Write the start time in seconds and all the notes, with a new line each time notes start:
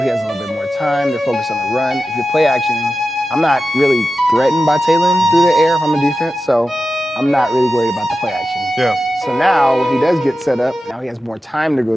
Already playing: E5
0.29 D5
0.48 C#5
1.33 G#5
1.90 F#5
2.05 G#5
3.58 C#6
4.17 B5
4.36 A#5
5.95 G#5
6.68 D#5
7.28 C#5
7.38 B5
7.44 A#5
8.10 G#5
8.29 F#5
9.24 D#4 B4
10.21 A#4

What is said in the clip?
He has a little bit more time. They're focused on the run. If you're play actioning, I'm not really threatened by Taylen mm-hmm. through the air if I'm a defense. So I'm not really worried about the play actions. Yeah. So now when he does get set up, now he has more time to go